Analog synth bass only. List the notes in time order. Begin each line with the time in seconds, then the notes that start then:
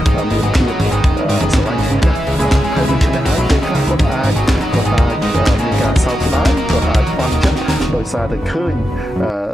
0.06 G#1
0.31 G#1
0.43 G#1
0.55 G#1
0.80 G#1
0.92 G#1
1.04 F#1
1.29 G#2
1.41 F#1
1.53 G#1
1.78 G#1
1.90 G#1
2.03 C#2
2.27 C#2
2.39 C#2
2.52 C#2
2.76 C#2
2.89 C#2
3.01 B1
3.26 G#1
3.38 B1
3.51 C#2
3.75 C#2
3.87 C#2
4.00 G#1
4.24 G#1
4.36 G#1
4.49 G#1
4.73 G#1
4.85 G#1
4.98 F#1
5.22 G#2
5.35 F#1
5.47 G#1
5.71 G#1
5.84 G#1
5.96 D#1
6.21 D#1
6.33 D#1
6.46 D#1
6.70 D#1
6.82 D#1
6.95 C#2
7.19 D#2
7.31 D#1
7.43 D#2
7.68 D#2
7.80 D#1
7.93 F#1
8.17 F#1
8.30 F#1
8.42 F#1
8.67 F#1
8.79 F#1
8.91 E1
9.16 F#2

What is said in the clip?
មានភាពស្រឡាញ់គ្នាណាហើយដូច្នេះហើយពេលខ្លះគាត់អាចគាត់អាចមានការសោកស្ដាយគាត់អាចអន់ចិត្តដោយសារតែឃើញ